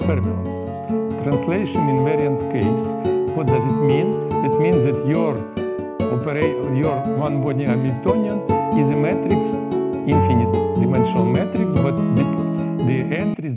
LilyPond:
\new Staff \with { instrumentName = "Nylon-string guitar" } { \time 4/4 \key d \lydian \tempo 4 = 72 << { cis''4. b'8 a'4 gis'8 fis'8 | a'8 gis'8 a'8 d''8 cis''8 d''8 cis''8 b'8 | cis''4. b'8 a'4 gis'8 fis'8 | a'8 gis'8 a'8 d''8 cis''8 cis''4. | } \\ { fis,16 a16 cis'16 cis16 a16 cis16 cis'16 cis16 a16 cis16 cis'16 cis16 a16 cis16 cis'16 cis16 | d16 a16 fis'16 d'16 a16 d'16 fis'16 d'16 a16 d'16 fis'16 d'16 a16 d'16 fis'16 d'16 | cis16 a16 e'16 cis'16 a16 cis'16 e'16 cis'16 cis16 a16 e'16 cis'16 a16 cis'16 e'16 cis'16 | fis,16 a16 d'16 fis16 a16 fis16 d'16 fis16 e16 gis16 cis'16 gis16 cis'16 gis'16 cis'16 gis16 | } >> }